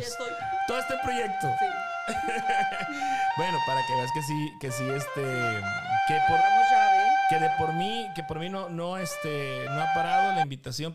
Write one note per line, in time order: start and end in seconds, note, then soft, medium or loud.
0.12 0.43 F5 medium
0.42 0.71 G5 medium
0.69 1.00 F5 medium
0.99 1.27 G5 medium
1.28 1.59 G5 medium
1.58 2.16 F5 medium
2.14 2.43 G5 medium
2.44 2.70 G5 medium
2.73 3.03 F5 medium
3.01 3.32 G5 medium
3.30 4.43 A#5 loud
4.70 4.91 D5 medium
4.90 5.02 F5 medium
5.01 5.09 D5 medium
5.07 5.19 C5 medium
5.17 5.25 D5 medium
5.24 5.63 F5 loud
5.64 5.79 F5 medium
5.78 8.66 G5 loud
8.97 9.10 D5 medium
9.10 9.68 D5 medium
9.67 9.82 F5 loud
9.81 10.07 G5 loud
10.08 10.35 G5 loud
10.36 10.44 G5 loud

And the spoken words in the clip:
Estoy. Todo este proyecto. Sí. bueno, para que veas que sí, que sí, este, que por, Agarramos llave. que de por mí, que por mí no, no, este, no ha parado la invitación,